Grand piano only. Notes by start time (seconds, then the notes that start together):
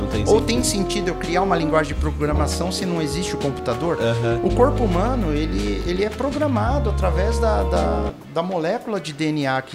Already playing: A#3 C4 D4 F4 G4 A4 A#4
2.27 F#3 C#4
2.32 D#4 F5
2.38 A#4
4.45 G#3 C4
4.50 D#4 F#4
4.56 A4
7.75 G#3 C4 C#4 D#4
7.79 F4